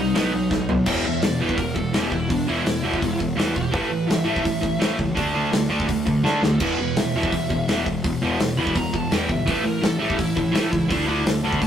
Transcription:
Already playing: C2 C3 D#4
0.00 G3 D#5
0.15 B1 B2 F#3 B3, snare, open hi-hat
0.33 B1 B2 F#3
0.51 B1 B2 F#3, kick, snare
0.69 B1 B2 F#3, floor tom
0.86 E1 E2 B2 E3 G5, kick, crash
1.05 E1 E2 B2 E5
1.22 E1 E2 B2 D5, snare, open hi-hat
1.40 E1 E2 B2 E3 B4
1.49 kick
1.57 E1 E2 B2 A#4, kick, open hi-hat
1.74 E1 E2 B2 A4, kick
1.94 E1 E2 B2 E3 G4, snare, open hi-hat
2.11 E1 E2 B2 E4, kick
2.29 E1 E2 B2 D4, kick, open hi-hat
2.47 E1 E2 B2 E3 E4
2.65 E1 E2 B2, snare, open hi-hat
2.83 E1 E2 B2 E3
2.94 kick
3.01 E1 E2 B2, kick, open hi-hat
3.19 E1 E2 B2, kick
3.36 E2 B2 E3, snare, open hi-hat
3.54 E1 E2 B2 G4, kick
3.71 A1 A2 E3 A3 B4, kick, open hi-hat
3.89 A1 A2 E3
4.07 A1 A2 E3 E5, snare, open hi-hat
4.24 A1 A2 E3 A3 E5
4.36 kick
4.42 A1 A2 E3, kick, open hi-hat
4.61 A1 A2 E3, kick
4.80 A1 A2 E3 A3, snare, open hi-hat
4.97 C#2 A2 E3, kick
5.15 D2 D3 A3 D4, kick, open hi-hat
5.33 D2 D3 A3 D4
5.53 D2 D3 A3, snare, open hi-hat
5.69 D2 D3 A3 D4
5.80 kick
5.88 D2 D3 A3, kick, open hi-hat
6.06 D2 D3 A3, kick
6.24 D3 A3 D4, snare
6.42 D2 D3 A3 A4, snare
6.60 E1 E2 B2 E3 B4, kick, crash
6.78 E1 E2 B2
6.96 E1 E2 B2 E5, snare, open hi-hat
7.15 E1 E2 B2 E3 E5
7.23 kick
7.32 E1 E2 B2, kick, open hi-hat
7.50 E1 E2 B2, kick
7.68 E1 E2 B2 E3, snare, open hi-hat
7.86 E1 E2 B2, kick
8.04 E1 E2 B2, kick, open hi-hat
8.21 E1 E2 B2 E3
8.40 E1 E2 B2, snare, open hi-hat
8.57 E1 E2 B2 E3 B5
8.67 kick
8.75 E1 E2 B2 A#5, kick, open hi-hat
8.93 E1 E2 B2 A5, kick
9.11 E2 B2 E3 G5, snare, open hi-hat
9.29 G1 E2 B2 E5, kick
9.46 A1 A2 E3 A3, kick, open hi-hat
9.50 B4
9.64 A1 A2 E3 A#4
9.82 A1 A2 E3 A4, snare, open hi-hat
9.99 A1 A2 E3 A3 G4
10.10 kick
10.18 A1 A2 E3 E4, kick, open hi-hat
10.36 A1 A2 E3, kick
10.52 A1 A2 E3 A3, snare, open hi-hat
10.71 C#2 A2 E3, kick
10.89 D2 D3 A3 D4, kick, open hi-hat
11.07 D2 D3 A3 D4
11.25 D2 D3 A3, snare, open hi-hat
11.43 D2 D3 A3 D4
11.50 B5, kick
11.61 D2 D3 A3 A5, kick, open hi-hat

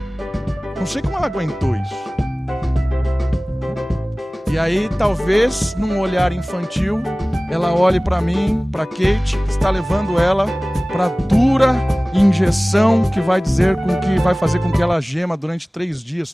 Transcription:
Already playing: G1
0.19 D4 G4 B4 D5, closed hi-hat
0.27 D5
0.33 G1 D5, cross-stick, closed hi-hat
0.43 D5
0.47 D5, kick, closed hi-hat
0.57 D5
0.63 D4 G4 B4 D5
0.75 D4 G4 B4 E5, closed hi-hat
0.91 cross-stick, closed hi-hat
1.04 E5, kick, closed hi-hat
1.15 E5
1.19 G1 E5
1.30 D4 E5, closed hi-hat
1.34 G4 B4 E5
1.45 D4 E5, cross-stick, closed hi-hat
1.49 G4 B4 E5
1.61 G2 G5, kick, closed hi-hat
1.73 G5
1.80 G5
1.86 G5, closed hi-hat
1.91 D4 G4 B4 G5
2.01 G5
2.06 G5, cross-stick, closed hi-hat
2.18 C2 G5, kick, closed hi-hat
2.48 E4 G4 C5 F#5, closed hi-hat
2.62 C2, cross-stick, closed hi-hat
2.76 E5, kick, closed hi-hat
2.86 E5
2.91 E4 G4 C5 E5
2.99 E5
3.04 E4 G4 C5 E5, closed hi-hat
3.14 E5
3.19 E5, cross-stick, closed hi-hat
3.33 C5, kick, closed hi-hat
3.41 C5
3.48 C2 C5
3.56 C5
3.61 E4 G4 C5, closed hi-hat
3.76 E4 G4 C5, cross-stick, closed hi-hat
3.87 A1 C5, kick, closed hi-hat
3.95 C5
4.04 C5
4.17 E4 G4 C5, closed hi-hat
4.33 cross-stick, closed hi-hat
4.46 G1 B4, kick, closed hi-hat, shaker
4.75 D4 G4 B4 D5, closed hi-hat, shaker
4.84 D5
4.91 G1 D5, cross-stick, closed hi-hat
5.00 D5
5.04 D5, kick, closed hi-hat, shaker
5.14 D5
5.18 D4 G4 A4
5.23 D5
5.32 D4 G4 B4 E5, closed hi-hat, shaker
5.41 E5
5.47 E5, cross-stick, closed hi-hat
5.56 E5
5.61 E5, kick, closed hi-hat, shaker
5.73 E5
5.77 G1 E5
5.89 D4 G4 D5 E5, closed hi-hat
5.98 E5
6.05 D4 G4 B4 E5, cross-stick, closed hi-hat
6.14 E5
6.18 C#2 E5, kick, closed hi-hat, shaker
6.29 E5
6.37 E5
6.47 D4 G4 B4 D5, closed hi-hat, shaker
6.55 D5
6.63 D5, cross-stick, closed hi-hat
6.70 D5
6.76 D2 D5, kick, closed hi-hat, shaker
6.86 D5
6.93 D5
7.04 D4 G4 A4 F#5, closed hi-hat, shaker
7.19 D2, cross-stick, closed hi-hat
7.33 G5, kick, closed hi-hat, shaker
7.48 D4 G4 A4
7.60 D4 G4 A4 E5, closed hi-hat, shaker
7.76 cross-stick, closed hi-hat
7.90 D2 F#5, kick, closed hi-hat, shaker
8.04 D2
8.18 D4 F#4 A4, closed hi-hat, shaker
8.33 D4 F#4 A4, cross-stick, closed hi-hat
8.47 D2, kick, closed hi-hat, shaker
8.74 D4 F#4 B4, closed hi-hat, shaker
8.91 cross-stick, closed hi-hat
9.03 G1 B4 G5, kick, crash, shaker
9.32 D4 G4 B4, cross-stick, closed hi-hat, shaker
9.48 D4 G4 B4, closed hi-hat
9.61 D5 A5, kick, closed hi-hat, shaker
9.70 A5
9.77 A5, cross-stick
9.84 A5
9.89 D2 D4 G4 B4 A5, closed hi-hat, shaker
10.00 A5
10.05 A5, closed hi-hat
10.17 D5 B5, kick, closed hi-hat, shaker
10.46 D4 G4 B4 C5 A5, cross-stick, closed hi-hat, shaker
10.55 A5
10.61 D4 G4 B4 A5, closed hi-hat
10.70 A5
10.75 A5, kick, closed hi-hat, shaker
10.83 A5
10.89 D4 G4 B4 A5
11.02 A4 F#5, closed hi-hat, shaker
11.19 G1, closed hi-hat
11.31 C2 C5 G5, kick, closed hi-hat, shaker
11.38 G5
11.47 G5
11.53 G5
11.59 E4 G4 C5 G5, cross-stick, closed hi-hat, shaker
11.68 G5
11.73 E4 G4 C5 G5, closed hi-hat
11.88 C5 G5, kick, closed hi-hat, shaker
11.97 G5
12.05 G5, cross-stick
12.12 E4 G4 C5 G5
12.17 G2 G5, closed hi-hat, shaker
12.27 G5
12.34 G5, closed hi-hat
12.44 G5, kick, closed hi-hat, shaker
12.50 G5
12.58 G5
12.67 G5
12.73 E4 G4 D5 G5, cross-stick, closed hi-hat, shaker
12.81 G5
12.88 E4 G4 C5 G5, closed hi-hat
12.96 G5
13.03 G5, kick, closed hi-hat, shaker
13.11 G5
13.16 E4 G4 B4
13.32 closed hi-hat, shaker
13.46 C2, closed hi-hat
13.60 D2 A4 F#5, kick, closed hi-hat, shaker
13.68 F#5
13.78 F#5
13.83 F#5
13.87 F#4 A4 D5, cross-stick, closed hi-hat, shaker
13.92 F#5
13.99 F#4 A4 F#5
14.03 D5 F#5, closed hi-hat
14.16 C5 A5, kick, closed hi-hat, shaker
14.25 A5
14.32 A5, cross-stick
14.39 A5
14.45 A1 F#4 A4 C5 A5, closed hi-hat, shaker
14.54 A5
14.61 A5, closed hi-hat
14.73 D5 B5, kick, closed hi-hat, shaker

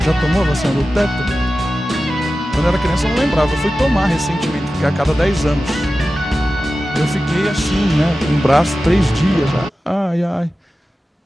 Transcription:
0.01 B1 B2 F#3 B3 D#4 F#4, kick, closed hi-hat
0.18 snare
0.33 B1, kick, snare, closed hi-hat
0.64 B1, snare, closed hi-hat
0.80 kick
0.96 B1 B2 F#3 B3 D#4 F#4, closed hi-hat
1.00 F#5
1.27 B1 C#5, kick, closed hi-hat
1.58 B1, closed hi-hat
1.89 D#2 B2 F#3 B3 D#4 F#4, snare, closed hi-hat
1.94 C#5
2.10 B4
2.21 closed hi-hat
2.53 D2 D3 F#3 A3, kick, closed hi-hat
2.57 D4 F#4
2.70 snare
2.85 D2, kick, closed hi-hat
3.02 G#4
3.16 D2 A4, snare, closed hi-hat
3.32 kick
3.48 A3 D4 F#4, closed hi-hat
3.52 D3 F#3
3.79 D2, kick, closed hi-hat
4.10 D2, closed hi-hat
4.42 D2 D3 F#3 A3 D4 F#4, snare, closed hi-hat
4.74 F#2, closed hi-hat
5.04 D2 D3 F#3 A3 D4 F#4, kick, closed hi-hat
5.37 D2, kick, closed hi-hat
5.68 D2 B4, snare, closed hi-hat
5.83 C#5, kick
5.99 D2 D3 F#3 A3 D4 F#4 D5, closed hi-hat
6.16 F#5
6.32 D2 F#5, kick, closed hi-hat
6.63 D2, closed hi-hat
6.94 D2 D3 F#3 A3 D4 F#4, snare, closed hi-hat
7.28 snare
7.43 snare
7.56 D2 D3 F#3 A3 D4 F#4 D5, kick, crash
7.74 A3 D4 F#4, kick
7.88 D2 D3 F#3 A3 D4 F#4, ride
8.04 F#3 A3 D4
8.20 D2 D3 F#3 A3 D4 F#4, snare, ride
8.37 A3 D4 F#4
8.51 D2 D3 F#3 A3 D4, muted overdriven electric guitar stroke, ride
8.68 F#3 A3 D4 F#4
8.82 A2 D3 F#3 A3 D4, kick, snare
8.99 F#3 A3 D4, snare
9.15 D2 D3 A3 D4 F#4
9.31 F#3 A3 D4, high tom
9.46 B1 D3 F#3 A3 D4 F#4, mid tom
9.63 A3 D4 F#4

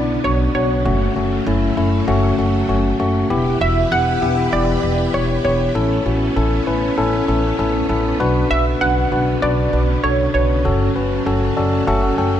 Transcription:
Already playing: B1 C#3 D3 B3 D4 E4 D5
0.24 B1 B3 D4 F#4 C#5
0.55 B1 B3 D4 F#4 C#5
0.85 F#1 F#3 A3 C#4 F#4
1.16 F#1 A3 C#4 F#4
1.47 F#1 A3 C#4 E4
1.77 F#1 A3 C#4 E4
2.08 F#1 A3 C#4 F#4
2.38 F#1 A3 C#4 F#4
2.69 F#1 A3 C#4 F#4
3.00 F#1 A3 C#4 F#4
3.30 E1 E3 B3 E4 G4 B4
3.61 E1 B3 E4 F#4 E5
3.91 E1 B3 E4 G4 F#5
4.22 E1 B3 E4 G4
4.52 E1 B3 E4 G4 D5
4.83 E1 B3 E4 G4
5.14 E1 B3 E4 G4 C#5
5.44 E1 B3 E4 G4 C#5
5.75 A1 A3 B3 C#4 E4 A4
6.06 A1 C#4 E4 F#4
6.36 A1 C#4 E4 A4
6.67 A1 C#4 E4 B4
6.97 A1 C#4 E4 A4
7.28 A1 C#4 E4 A4
7.59 A1 C#4 E4 A4
7.89 A1 C#4 E4 A4
8.20 B1 C#3 D3 D4 F#4 B4
8.51 B1 D4 F#4 B4 E5
8.81 B1 D4 F#4 B4 F#5
9.12 B1 D4 F#4 B4
9.42 B1 D4 F#4 B4 D5
9.73 B1 D4 F#4 B4
10.03 B1 D4 F#4 A4 C#5
10.34 B1 D4 F#4 B4 C#5
10.65 F#1 F#3 A3 C#4 F#4 A4
10.96 F#1 C#4 F#4 B4
11.26 F#1 C#4 F#4 A4
11.57 F#1 C#4 F#4 A4 D5
11.87 F#1 C#4 F#4 A4 E5
12.03 F#5
12.18 F#1 C#4 F#4 A4 G5

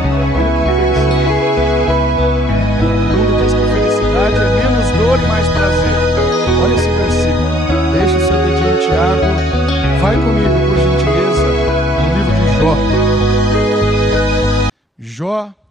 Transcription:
Already playing: F#3 C#4 D#4 A4
0.04 C#2 C#3 B4 E5 G#5 C#6
0.35 C#2 B3 E4
0.65 C#2 E4 F#4
0.96 C#2 A3
1.11 B3
1.26 E4 G#4
1.57 C#2 B3
1.88 C#2 E4 B4
2.18 C#2 B3
2.49 G#1 G#2 B4 D#5 G#5 D#6
2.80 G#1 B3 E4
3.10 G#1 D#4 F#4
3.41 G#1 B3
3.71 D#4 G#4
4.02 G#1 B3
4.32 G#1 D#4 B4
4.63 G#1 B3
4.93 E1 E3 D#5
5.23 E1 B3
5.54 E1 D#4 B4
5.85 E1 B3 B4
6.17 C#4 G#4
6.32 D#4
6.47 E1 B3 F#4
6.77 E1 D#4 G#4
7.08 E1 B3
7.38 D#2 C#5 F#5
7.69 D#2 C#4 E4
7.99 D#2 F#4
8.30 D#2 C#4
8.34 G#4
8.61 F#4 A4
8.92 D#2 C#4
9.22 D#2 E4
9.38 F#4
9.53 D#2 B3
9.68 C#4
9.83 C#2 C#3 G#4 B4 E5 G#5 C#6
10.14 C#2 B3 E4
10.45 C#2 E4 F#4
10.76 C#2 B3
11.07 E4 G#4
11.37 C#2 B3
11.67 C#2 E4 B4
11.98 C#2 B3
12.28 G#1 G#2 C#5 D#5 D#6
12.59 G#1 B3 E4
12.90 G#1 D#4 F#4
13.21 G#1 B3
13.51 D#4 G#4
13.82 G#1 B3
14.12 G#1 D#4 B4
14.42 G#1 B3

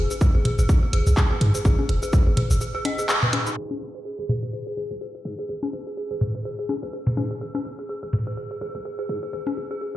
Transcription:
0.11 G#4, cabasa
0.21 G#4, kick, cabasa
0.35 G#1 G#4
0.45 G#4, closed hi-hat, mid tom
0.59 G#1 G#4, cabasa
0.69 G#4, kick, cabasa
0.83 G#4
0.93 G#1 G#4, closed hi-hat
1.07 B1 G#4, cabasa
1.17 G#4, kick, clap, cabasa
1.31 G#4
1.41 G#2 G#4, closed hi-hat
1.55 G#4, cabasa
1.65 G#1 G#4, kick, cabasa
1.79 G#4, high conga
1.89 F#1 G#4, closed hi-hat
2.03 G#4, cabasa
2.13 G#4, kick, cabasa
2.27 G#1 G#4
2.37 G#4, closed hi-hat, mid tom
2.51 G#1 G#4, cabasa
2.61 G#4, cabasa
2.75 G#4
2.85 D#5, closed hi-hat, high conga
2.99 G#4, cabasa
3.09 G#4, clap, cabasa
3.23 B4, mid tom
3.33 G#4, closed hi-hat, high conga
3.47 D#4, cabasa
3.57 G#1 G#4
3.71 G#4, high conga
3.81 F#1 G#4
3.95 G#4
4.05 G#4
4.19 G#1 G#4
4.29 G#4, mid tom
4.43 G#1 G#4
4.53 G#4
4.67 G#4
4.77 G#1 G#4
4.91 B1 G#4
5.01 G#4
5.15 G#4
5.25 G#2 G#4
5.39 G#4
5.49 G#1 G#4
5.63 G#4, high conga
5.73 F#1 G#4
5.87 G#4
5.97 G#4
6.11 G#1 G#4
6.21 G#4, mid tom
6.35 G#1 G#4
6.45 G#4
6.59 G#4
6.69 G#1 G#4, high conga
6.83 B1 G#4
6.93 G#4
7.07 G#4, mid tom
7.17 G#2 G#4, high conga
7.31 G#4
7.41 G#1 G#4
7.55 G#4, high conga
7.65 F#1 G#4
7.79 G#4
7.89 G#4
8.03 G#1 G#4
8.13 G#4, mid tom
8.27 G#1 G#4
8.37 G#4
8.51 G#4
8.61 G#1 G#4
8.75 B1 G#4
8.85 G#4
8.99 G#4
9.09 G#2 G#4
9.23 G#4
9.33 G#1 G#4
9.47 G#4, high conga
9.57 F#1 G#4
9.71 G#4
9.81 G#4

